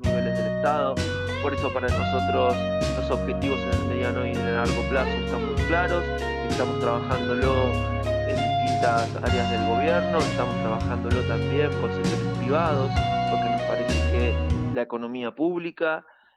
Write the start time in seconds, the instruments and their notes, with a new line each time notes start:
Already playing: grand piano B3 F#4
0.04 fingered electric bass B1, grand piano F#3, electric slide guitar D#5, kick, closed hi-hat
0.35 grand piano F#4, closed hi-hat
0.65 grand piano B3, closed hi-hat
0.97 fingered electric bass F#1, grand piano F#4, electric slide guitar B4, snare, closed hi-hat
1.27 grand piano B3, electric slide guitar C#5, closed hi-hat
1.57 grand piano F#4, kick, closed hi-hat
1.77 electric slide guitar B4
1.88 fingered electric bass F#1, string section C#3 F#3 A#3 F4, grand piano F#3, electric slide guitar F5, kick, closed hi-hat
2.19 grand piano C#4, closed hi-hat
2.49 grand piano F#3, electric slide guitar D#5, closed hi-hat
2.81 fingered electric bass C#2, grand piano C#4, snare, closed hi-hat
3.11 grand piano F#3, closed hi-hat
3.42 grand piano C#4, electric slide guitar C#5, kick, closed hi-hat
3.72 fingered electric bass F#1, grand piano C#3, kick, closed hi-hat
4.03 grand piano C#4, closed hi-hat
4.34 grand piano F#3, electric slide guitar A#4, closed hi-hat
4.65 fingered electric bass C#2, grand piano C#4, electric slide guitar C#5, snare, closed hi-hat
4.96 grand piano F#3, electric slide guitar A#4, closed hi-hat
5.27 grand piano C#4, closed hi-hat
5.47 electric slide guitar G#4
5.57 fingered electric bass C#2, grand piano C#3, string section G#3 B3, electric slide guitar B4, kick, closed hi-hat
5.88 grand piano G#3, closed hi-hat
6.18 grand piano F4, electric slide guitar A#4, closed hi-hat
6.50 fingered electric bass G#1, grand piano C#3, electric slide guitar G#4, snare, closed hi-hat
6.80 grand piano G#3, closed hi-hat
7.11 grand piano F4, electric slide guitar B4, kick, closed hi-hat
7.42 fingered electric bass C#2, grand piano G#2, electric slide guitar C#5, kick, closed hi-hat
7.71 grand piano G#3, closed hi-hat
8.03 grand piano F4, electric slide guitar D#5, closed hi-hat
8.34 fingered electric bass G#1, grand piano C#3, electric slide guitar F5, snare
8.65 grand piano G#3, snare
8.81 snare
8.96 grand piano F4, snare
9.26 fingered electric bass F#1, string section C#3 F#3 C#4 F4, grand piano F#3, electric slide guitar F5, kick, crash
9.57 grand piano C#4, ride
9.87 grand piano F#3, electric slide guitar D#5, ride
10.17 fingered electric bass A#1, grand piano C#4, electric slide guitar C#5, snare, ride
10.50 grand piano F#3, ride
10.80 fingered electric bass F1, grand piano C#4, kick, ride
11.10 fingered electric bass F#1, grand piano C#3, string section F#4, electric slide guitar A#4, kick, ride
11.42 grand piano C#4, ride
11.72 grand piano F#3, ride
12.04 fingered electric bass A#1, grand piano C#4, snare, ride
12.34 grand piano F#3, ride
12.66 fingered electric bass A#1, grand piano C#4, ride
12.95 fingered electric bass B1, string section D#3 B3, grand piano B3, electric slide guitar F5, kick, ride
13.27 grand piano F#4, ride
13.57 grand piano B3, electric slide guitar D#5, ride
13.88 fingered electric bass D#2, grand piano F#4, electric slide guitar C#5, snare, ride
14.19 grand piano B3, ride
14.50 fingered electric bass A#1, grand piano F#4, kick, ride